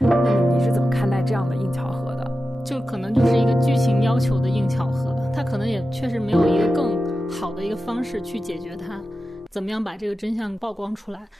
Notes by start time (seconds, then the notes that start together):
0.01 C3 A#3
0.07 F4 D5
3.17 C3 A#3
3.23 F4 A#4
6.33 F3 D#4
6.39 G4 A#4